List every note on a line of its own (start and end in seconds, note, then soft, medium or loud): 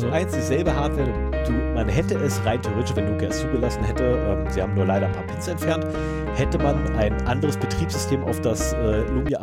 0.00 0.60 F2 loud
0.00 0.27 G#3 medium
0.00 0.28 G#4 medium
0.00 0.28 C5 medium
0.33 0.60 D#3 medium
0.33 0.60 D#4 medium
0.33 0.60 D#5 loud
0.66 1.12 C2 loud
0.66 0.93 D#3 loud
0.66 0.94 D#4 loud
0.66 0.94 D#5 medium
0.99 1.26 G#3 medium
0.99 1.26 G#4 medium
0.99 1.27 C5 medium
1.15 1.92 C2 medium
1.32 1.46 D#3 medium
1.32 1.46 D#4 loud
1.32 1.46 D#5 loud
1.49 1.76 D#3 medium
1.49 1.76 D#4 medium
1.49 1.76 D#5 medium
1.81 2.09 G3 medium
1.81 2.09 G4 medium
1.81 2.09 A#4 medium
1.98 2.44 G2 loud
2.14 2.28 G3 medium
2.14 2.28 G4 medium
2.14 2.28 A#4 medium
2.31 2.58 G3 medium
2.31 2.58 G4 medium
2.31 2.58 A#4 medium
2.47 3.24 F2 loud
2.64 2.91 G#3 medium
2.64 2.92 G#4 medium
2.64 2.92 C5 medium
2.97 3.24 D#3 medium
2.97 3.24 D#4 medium
2.97 3.24 D#5 medium
3.29 3.76 C2 medium
3.29 3.57 D#3 loud
3.29 3.57 D#4 loud
3.29 3.58 D#5 medium
3.63 3.90 G#3 medium
3.63 3.90 G#4 medium
3.63 3.90 C5 medium
3.79 4.56 C2 medium
3.96 4.09 D#3 medium
3.96 4.10 D#4 medium
3.96 4.10 D#5 medium
4.12 4.40 D#3 medium
4.12 4.40 D#4 medium
4.12 4.40 D#5 medium
4.45 4.73 G3 medium
4.45 4.73 G4 medium
4.45 4.73 A#4 medium
4.61 5.08 G2 loud
4.78 4.92 G3 medium
4.78 4.92 G4 medium
4.78 4.92 A#4 medium
4.94 5.22 G3 medium
4.94 5.22 G4 medium
4.94 5.22 A#4 medium
5.11 5.88 F2 medium
5.28 5.55 G#3 medium
5.28 5.55 G#4 medium
5.28 5.55 C5 medium
5.61 5.88 D#3 medium
5.61 5.88 D#4 medium
5.61 5.89 D#5 medium
5.93 6.40 C2 medium
5.93 6.21 D#3 loud
5.93 6.21 D#4 loud
5.93 6.21 D#5 medium
6.26 6.54 G#3 medium
6.26 6.54 G#4 medium
6.26 6.55 C5 medium
6.43 7.21 C2 loud
6.59 6.73 D#3 loud
6.59 6.73 D#4 loud
6.59 6.74 D#5 loud
6.76 7.04 D#3 medium
6.76 7.04 D#4 medium
6.76 7.04 D#5 medium
7.10 7.37 G3 medium
7.10 7.38 G4 medium
7.10 7.37 A#4 medium
7.26 7.72 G2 medium
7.44 7.57 G3 medium
7.44 7.57 G4 medium
7.44 7.57 A#4 medium
7.61 7.87 G3 medium
7.61 7.87 G4 medium
7.61 7.88 A#4 medium
7.76 8.53 F2 medium
7.93 8.20 G#3 medium
7.93 8.21 G#4 medium
7.93 8.21 C5 medium
8.27 8.54 D#3 medium
8.27 8.54 D#4 medium
8.27 8.54 D#5 medium
8.58 9.05 C2 medium
8.58 8.87 D#3 medium
8.58 8.87 D#4 loud
8.58 8.87 D#5 loud
8.92 9.19 G#3 medium
8.92 9.19 G#4 medium
8.92 9.20 C5 medium
9.08 9.29 C2 medium
9.26 9.29 D#3 medium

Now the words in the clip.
zu eins dieselbe Hardware. Du, man hätte es rein theoretisch, wenn Nokia es zugelassen hätte, ähm, sie haben nur leider ein paar Pins entfernt, hätte man ein anderes Betriebssystem auf das äh, Lumia